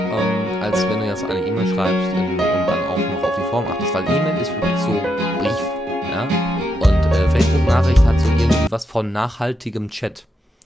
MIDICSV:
0, 0, Header, 1, 6, 480
1, 0, Start_track
1, 0, Tempo, 555556
1, 156, Time_signature, 4, 2, 24, 8
1, 7492, End_track
2, 0, Start_track
2, 0, Title_t, "Upright piano"
2, 0, Program_c, 0, 0
2, 0, Note_on_c, 0, 75, 106
2, 149, Note_on_c, 0, 73, 98
2, 166, Note_off_c, 0, 75, 0
2, 615, Note_off_c, 0, 73, 0
2, 628, Note_on_c, 0, 73, 99
2, 1078, Note_off_c, 0, 73, 0
2, 1113, Note_on_c, 0, 70, 89
2, 1596, Note_on_c, 0, 73, 90
2, 1609, Note_off_c, 0, 70, 0
2, 1931, Note_off_c, 0, 73, 0
2, 2064, Note_on_c, 0, 75, 109
2, 2314, Note_on_c, 0, 73, 107
2, 2318, Note_off_c, 0, 75, 0
2, 2781, Note_off_c, 0, 73, 0
2, 2793, Note_on_c, 0, 73, 109
2, 3480, Note_off_c, 0, 73, 0
2, 3512, Note_on_c, 0, 75, 101
2, 3992, Note_on_c, 0, 73, 87
2, 4009, Note_off_c, 0, 75, 0
2, 4356, Note_on_c, 0, 71, 89
2, 4365, Note_off_c, 0, 73, 0
2, 4710, Note_on_c, 0, 73, 95
2, 4727, Note_off_c, 0, 71, 0
2, 5639, Note_off_c, 0, 73, 0
2, 5902, Note_on_c, 0, 75, 99
2, 6145, Note_on_c, 0, 73, 95
2, 6157, Note_off_c, 0, 75, 0
2, 6614, Note_off_c, 0, 73, 0
2, 6627, Note_on_c, 0, 73, 95
2, 7339, Note_on_c, 0, 75, 98
2, 7375, Note_off_c, 0, 73, 0
2, 7492, Note_off_c, 0, 75, 0
2, 7492, End_track
3, 0, Start_track
3, 0, Title_t, "Nylon-string guitar"
3, 0, Program_c, 1, 24
3, 31, Note_on_c, 1, 70, 52
3, 43, Note_on_c, 1, 66, 52
3, 58, Note_on_c, 1, 61, 47
3, 149, Note_off_c, 1, 61, 0
3, 149, Note_on_c, 1, 54, 81
3, 154, Note_off_c, 1, 70, 0
3, 156, Note_off_c, 1, 66, 0
3, 160, Note_on_c, 1, 61, 85
3, 166, Note_on_c, 1, 66, 94
3, 171, Note_on_c, 1, 70, 98
3, 374, Note_off_c, 1, 54, 0
3, 384, Note_on_c, 1, 54, 62
3, 386, Note_off_c, 1, 61, 0
3, 396, Note_on_c, 1, 61, 64
3, 397, Note_off_c, 1, 66, 0
3, 404, Note_off_c, 1, 70, 0
3, 408, Note_on_c, 1, 66, 69
3, 416, Note_on_c, 1, 70, 73
3, 617, Note_off_c, 1, 54, 0
3, 623, Note_off_c, 1, 61, 0
3, 628, Note_on_c, 1, 54, 85
3, 634, Note_off_c, 1, 66, 0
3, 634, Note_on_c, 1, 61, 87
3, 635, Note_off_c, 1, 70, 0
3, 644, Note_on_c, 1, 66, 89
3, 645, Note_on_c, 1, 70, 94
3, 735, Note_off_c, 1, 70, 0
3, 745, Note_on_c, 1, 70, 64
3, 750, Note_off_c, 1, 66, 0
3, 752, Note_off_c, 1, 54, 0
3, 755, Note_off_c, 1, 61, 0
3, 760, Note_on_c, 1, 66, 56
3, 773, Note_on_c, 1, 61, 49
3, 982, Note_off_c, 1, 70, 0
3, 993, Note_on_c, 1, 70, 53
3, 998, Note_off_c, 1, 66, 0
3, 1004, Note_off_c, 1, 61, 0
3, 1010, Note_on_c, 1, 66, 44
3, 1024, Note_on_c, 1, 61, 52
3, 1215, Note_off_c, 1, 70, 0
3, 1225, Note_on_c, 1, 70, 47
3, 1236, Note_off_c, 1, 66, 0
3, 1246, Note_on_c, 1, 66, 46
3, 1248, Note_off_c, 1, 61, 0
3, 1259, Note_on_c, 1, 61, 47
3, 1344, Note_off_c, 1, 61, 0
3, 1348, Note_on_c, 1, 54, 70
3, 1351, Note_off_c, 1, 66, 0
3, 1351, Note_off_c, 1, 70, 0
3, 1355, Note_on_c, 1, 61, 70
3, 1361, Note_on_c, 1, 66, 68
3, 1374, Note_on_c, 1, 70, 67
3, 1582, Note_off_c, 1, 54, 0
3, 1586, Note_off_c, 1, 61, 0
3, 1593, Note_on_c, 1, 54, 86
3, 1596, Note_off_c, 1, 66, 0
3, 1597, Note_on_c, 1, 61, 99
3, 1600, Note_off_c, 1, 70, 0
3, 1607, Note_on_c, 1, 66, 94
3, 1610, Note_on_c, 1, 70, 96
3, 1815, Note_off_c, 1, 54, 0
3, 1826, Note_on_c, 1, 54, 66
3, 1828, Note_off_c, 1, 61, 0
3, 1838, Note_on_c, 1, 61, 73
3, 1842, Note_off_c, 1, 66, 0
3, 1843, Note_off_c, 1, 70, 0
3, 1851, Note_on_c, 1, 66, 78
3, 1856, Note_on_c, 1, 70, 76
3, 1931, Note_off_c, 1, 70, 0
3, 1941, Note_on_c, 1, 70, 60
3, 1950, Note_off_c, 1, 66, 0
3, 1951, Note_off_c, 1, 54, 0
3, 1957, Note_off_c, 1, 61, 0
3, 1960, Note_on_c, 1, 66, 56
3, 1971, Note_on_c, 1, 61, 50
3, 2066, Note_off_c, 1, 61, 0
3, 2066, Note_on_c, 1, 53, 73
3, 2069, Note_off_c, 1, 70, 0
3, 2070, Note_on_c, 1, 56, 70
3, 2077, Note_off_c, 1, 66, 0
3, 2077, Note_on_c, 1, 61, 81
3, 2081, Note_on_c, 1, 65, 81
3, 2084, Note_on_c, 1, 68, 82
3, 2298, Note_off_c, 1, 56, 0
3, 2309, Note_on_c, 1, 56, 71
3, 2311, Note_off_c, 1, 53, 0
3, 2314, Note_off_c, 1, 61, 0
3, 2318, Note_off_c, 1, 65, 0
3, 2320, Note_off_c, 1, 68, 0
3, 2325, Note_on_c, 1, 61, 72
3, 2332, Note_on_c, 1, 65, 70
3, 2340, Note_on_c, 1, 68, 76
3, 2546, Note_off_c, 1, 56, 0
3, 2550, Note_off_c, 1, 61, 0
3, 2550, Note_on_c, 1, 53, 75
3, 2554, Note_off_c, 1, 65, 0
3, 2557, Note_on_c, 1, 56, 80
3, 2560, Note_on_c, 1, 61, 86
3, 2563, Note_off_c, 1, 68, 0
3, 2564, Note_on_c, 1, 65, 87
3, 2574, Note_on_c, 1, 68, 82
3, 2663, Note_off_c, 1, 68, 0
3, 2673, Note_off_c, 1, 53, 0
3, 2673, Note_on_c, 1, 68, 62
3, 2677, Note_off_c, 1, 56, 0
3, 2678, Note_off_c, 1, 61, 0
3, 2680, Note_off_c, 1, 65, 0
3, 2691, Note_on_c, 1, 65, 53
3, 2704, Note_on_c, 1, 61, 44
3, 2909, Note_off_c, 1, 68, 0
3, 2919, Note_off_c, 1, 65, 0
3, 2919, Note_on_c, 1, 68, 56
3, 2929, Note_on_c, 1, 65, 50
3, 2930, Note_off_c, 1, 61, 0
3, 2949, Note_on_c, 1, 61, 51
3, 3145, Note_off_c, 1, 68, 0
3, 3155, Note_on_c, 1, 68, 59
3, 3161, Note_off_c, 1, 65, 0
3, 3171, Note_on_c, 1, 65, 52
3, 3173, Note_off_c, 1, 61, 0
3, 3187, Note_on_c, 1, 61, 49
3, 3271, Note_on_c, 1, 56, 65
3, 3276, Note_off_c, 1, 68, 0
3, 3278, Note_off_c, 1, 61, 0
3, 3284, Note_off_c, 1, 65, 0
3, 3288, Note_on_c, 1, 61, 70
3, 3293, Note_on_c, 1, 65, 73
3, 3303, Note_on_c, 1, 68, 81
3, 3511, Note_off_c, 1, 56, 0
3, 3516, Note_on_c, 1, 53, 85
3, 3517, Note_off_c, 1, 61, 0
3, 3517, Note_off_c, 1, 65, 0
3, 3521, Note_on_c, 1, 56, 82
3, 3524, Note_off_c, 1, 68, 0
3, 3527, Note_on_c, 1, 61, 93
3, 3527, Note_on_c, 1, 65, 100
3, 3534, Note_on_c, 1, 68, 94
3, 3734, Note_off_c, 1, 56, 0
3, 3744, Note_on_c, 1, 56, 54
3, 3746, Note_off_c, 1, 61, 0
3, 3756, Note_off_c, 1, 53, 0
3, 3756, Note_on_c, 1, 61, 59
3, 3758, Note_off_c, 1, 65, 0
3, 3765, Note_off_c, 1, 68, 0
3, 3768, Note_on_c, 1, 65, 70
3, 3776, Note_on_c, 1, 68, 72
3, 3855, Note_off_c, 1, 68, 0
3, 3866, Note_on_c, 1, 68, 56
3, 3871, Note_off_c, 1, 56, 0
3, 3874, Note_off_c, 1, 65, 0
3, 3876, Note_off_c, 1, 61, 0
3, 3885, Note_on_c, 1, 65, 49
3, 3899, Note_on_c, 1, 61, 43
3, 3988, Note_on_c, 1, 53, 85
3, 3990, Note_off_c, 1, 61, 0
3, 3991, Note_off_c, 1, 68, 0
3, 3994, Note_off_c, 1, 65, 0
3, 3998, Note_on_c, 1, 56, 75
3, 4001, Note_on_c, 1, 61, 98
3, 4005, Note_on_c, 1, 65, 83
3, 4010, Note_on_c, 1, 68, 92
3, 4217, Note_off_c, 1, 56, 0
3, 4227, Note_off_c, 1, 61, 0
3, 4228, Note_on_c, 1, 56, 62
3, 4232, Note_off_c, 1, 53, 0
3, 4237, Note_off_c, 1, 65, 0
3, 4237, Note_on_c, 1, 61, 67
3, 4243, Note_off_c, 1, 68, 0
3, 4247, Note_on_c, 1, 65, 71
3, 4252, Note_on_c, 1, 68, 72
3, 4464, Note_off_c, 1, 56, 0
3, 4471, Note_off_c, 1, 61, 0
3, 4471, Note_on_c, 1, 53, 84
3, 4474, Note_off_c, 1, 65, 0
3, 4474, Note_on_c, 1, 56, 74
3, 4480, Note_off_c, 1, 68, 0
3, 4481, Note_on_c, 1, 61, 77
3, 4484, Note_on_c, 1, 65, 84
3, 4490, Note_on_c, 1, 68, 93
3, 4582, Note_off_c, 1, 68, 0
3, 4593, Note_on_c, 1, 68, 57
3, 4594, Note_off_c, 1, 53, 0
3, 4596, Note_off_c, 1, 56, 0
3, 4599, Note_off_c, 1, 61, 0
3, 4601, Note_off_c, 1, 65, 0
3, 4614, Note_on_c, 1, 65, 62
3, 4627, Note_on_c, 1, 61, 47
3, 4820, Note_off_c, 1, 68, 0
3, 4831, Note_on_c, 1, 68, 57
3, 4834, Note_off_c, 1, 65, 0
3, 4844, Note_on_c, 1, 65, 51
3, 4849, Note_off_c, 1, 61, 0
3, 4860, Note_on_c, 1, 61, 46
3, 5060, Note_off_c, 1, 68, 0
3, 5070, Note_on_c, 1, 68, 55
3, 5078, Note_off_c, 1, 65, 0
3, 5088, Note_off_c, 1, 61, 0
3, 5088, Note_on_c, 1, 65, 48
3, 5103, Note_on_c, 1, 61, 40
3, 5193, Note_off_c, 1, 68, 0
3, 5196, Note_off_c, 1, 61, 0
3, 5198, Note_on_c, 1, 56, 62
3, 5202, Note_off_c, 1, 65, 0
3, 5206, Note_on_c, 1, 61, 71
3, 5218, Note_on_c, 1, 65, 64
3, 5226, Note_on_c, 1, 68, 72
3, 5431, Note_off_c, 1, 56, 0
3, 5437, Note_on_c, 1, 53, 102
3, 5438, Note_off_c, 1, 61, 0
3, 5441, Note_on_c, 1, 56, 101
3, 5445, Note_off_c, 1, 65, 0
3, 5445, Note_off_c, 1, 68, 0
3, 5448, Note_on_c, 1, 61, 112
3, 5455, Note_on_c, 1, 68, 108
3, 5456, Note_on_c, 1, 65, 119
3, 5672, Note_off_c, 1, 56, 0
3, 5676, Note_on_c, 1, 58, 81
3, 5677, Note_off_c, 1, 53, 0
3, 5678, Note_off_c, 1, 61, 0
3, 5686, Note_off_c, 1, 65, 0
3, 5686, Note_off_c, 1, 68, 0
3, 5688, Note_on_c, 1, 61, 83
3, 5698, Note_on_c, 1, 67, 78
3, 5709, Note_on_c, 1, 70, 87
3, 5791, Note_off_c, 1, 70, 0
3, 5796, Note_off_c, 1, 58, 0
3, 5802, Note_off_c, 1, 61, 0
3, 5802, Note_on_c, 1, 70, 58
3, 5804, Note_off_c, 1, 67, 0
3, 5815, Note_on_c, 1, 67, 51
3, 5832, Note_on_c, 1, 61, 46
3, 5919, Note_off_c, 1, 70, 0
3, 5925, Note_on_c, 1, 51, 70
3, 5926, Note_off_c, 1, 67, 0
3, 5928, Note_off_c, 1, 61, 0
3, 5936, Note_on_c, 1, 58, 83
3, 5938, Note_on_c, 1, 61, 86
3, 5944, Note_on_c, 1, 67, 91
3, 5944, Note_on_c, 1, 70, 91
3, 6143, Note_off_c, 1, 58, 0
3, 6152, Note_off_c, 1, 61, 0
3, 6154, Note_on_c, 1, 58, 64
3, 6161, Note_off_c, 1, 51, 0
3, 6162, Note_on_c, 1, 61, 61
3, 6164, Note_off_c, 1, 67, 0
3, 6169, Note_off_c, 1, 70, 0
3, 6175, Note_on_c, 1, 67, 69
3, 6179, Note_on_c, 1, 70, 73
3, 6396, Note_off_c, 1, 58, 0
3, 6400, Note_off_c, 1, 61, 0
3, 6401, Note_on_c, 1, 51, 82
3, 6406, Note_off_c, 1, 67, 0
3, 6406, Note_off_c, 1, 70, 0
3, 6408, Note_on_c, 1, 58, 85
3, 6411, Note_on_c, 1, 61, 79
3, 6415, Note_on_c, 1, 67, 89
3, 6417, Note_on_c, 1, 70, 98
3, 6512, Note_off_c, 1, 70, 0
3, 6519, Note_off_c, 1, 51, 0
3, 6523, Note_off_c, 1, 58, 0
3, 6523, Note_on_c, 1, 70, 57
3, 6524, Note_off_c, 1, 61, 0
3, 6526, Note_off_c, 1, 67, 0
3, 6543, Note_on_c, 1, 67, 56
3, 6551, Note_on_c, 1, 61, 51
3, 6753, Note_off_c, 1, 70, 0
3, 6763, Note_on_c, 1, 70, 53
3, 6771, Note_off_c, 1, 67, 0
3, 6774, Note_off_c, 1, 61, 0
3, 6779, Note_on_c, 1, 67, 49
3, 6793, Note_on_c, 1, 61, 41
3, 6984, Note_off_c, 1, 70, 0
3, 6995, Note_on_c, 1, 70, 58
3, 7001, Note_off_c, 1, 67, 0
3, 7012, Note_on_c, 1, 67, 51
3, 7016, Note_off_c, 1, 61, 0
3, 7027, Note_on_c, 1, 61, 42
3, 7116, Note_off_c, 1, 70, 0
3, 7117, Note_on_c, 1, 58, 55
3, 7118, Note_off_c, 1, 61, 0
3, 7125, Note_off_c, 1, 67, 0
3, 7129, Note_on_c, 1, 61, 67
3, 7135, Note_on_c, 1, 67, 76
3, 7143, Note_on_c, 1, 70, 66
3, 7347, Note_off_c, 1, 58, 0
3, 7349, Note_on_c, 1, 51, 91
3, 7354, Note_off_c, 1, 61, 0
3, 7357, Note_off_c, 1, 67, 0
3, 7357, Note_on_c, 1, 58, 91
3, 7361, Note_off_c, 1, 70, 0
3, 7364, Note_on_c, 1, 61, 100
3, 7367, Note_on_c, 1, 67, 92
3, 7372, Note_on_c, 1, 70, 107
3, 7492, Note_off_c, 1, 51, 0
3, 7492, Note_off_c, 1, 58, 0
3, 7492, Note_off_c, 1, 61, 0
3, 7492, Note_off_c, 1, 67, 0
3, 7492, Note_off_c, 1, 70, 0
3, 7492, End_track
4, 0, Start_track
4, 0, Title_t, "Nylon-string guitar"
4, 0, Program_c, 2, 24
4, 6402, Note_on_c, 2, 65, 70
4, 6521, Note_off_c, 2, 65, 0
4, 6644, Note_on_c, 2, 59, 68
4, 6771, Note_off_c, 2, 59, 0
4, 6888, Note_on_c, 2, 67, 67
4, 7127, Note_on_c, 2, 59, 65
4, 7244, Note_off_c, 2, 59, 0
4, 7244, Note_on_c, 2, 61, 56
4, 7349, Note_off_c, 2, 67, 0
4, 7492, Note_off_c, 2, 61, 0
4, 7492, End_track
5, 0, Start_track
5, 0, Title_t, "Fingered electric bass"
5, 0, Program_c, 3, 33
5, 5919, Note_on_c, 3, 39, 106
5, 6249, Note_off_c, 3, 39, 0
5, 6277, Note_on_c, 3, 39, 107
5, 6609, Note_off_c, 3, 39, 0
5, 6639, Note_on_c, 3, 41, 81
5, 6859, Note_off_c, 3, 41, 0
5, 6879, Note_on_c, 3, 39, 111
5, 7492, Note_off_c, 3, 39, 0
5, 7492, End_track
6, 0, Start_track
6, 0, Title_t, "Drums"
6, 5913, Note_on_c, 9, 82, 74
6, 5917, Note_on_c, 9, 36, 121
6, 5999, Note_off_c, 9, 82, 0
6, 6003, Note_off_c, 9, 36, 0
6, 6161, Note_on_c, 9, 82, 60
6, 6247, Note_off_c, 9, 82, 0
6, 6396, Note_on_c, 9, 38, 113
6, 6397, Note_on_c, 9, 82, 81
6, 6399, Note_on_c, 9, 39, 91
6, 6483, Note_off_c, 9, 38, 0
6, 6484, Note_off_c, 9, 82, 0
6, 6485, Note_off_c, 9, 39, 0
6, 6649, Note_on_c, 9, 82, 66
6, 6735, Note_off_c, 9, 82, 0
6, 6765, Note_on_c, 9, 82, 46
6, 6852, Note_off_c, 9, 82, 0
6, 6877, Note_on_c, 9, 82, 83
6, 6880, Note_on_c, 9, 36, 106
6, 6963, Note_off_c, 9, 82, 0
6, 6967, Note_off_c, 9, 36, 0
6, 7122, Note_on_c, 9, 39, 82
6, 7125, Note_on_c, 9, 82, 60
6, 7209, Note_off_c, 9, 39, 0
6, 7212, Note_off_c, 9, 82, 0
6, 7243, Note_on_c, 9, 82, 55
6, 7330, Note_off_c, 9, 82, 0
6, 7351, Note_on_c, 9, 38, 110
6, 7356, Note_on_c, 9, 82, 87
6, 7367, Note_on_c, 9, 39, 90
6, 7437, Note_off_c, 9, 38, 0
6, 7443, Note_off_c, 9, 82, 0
6, 7453, Note_off_c, 9, 39, 0
6, 7492, End_track
0, 0, End_of_file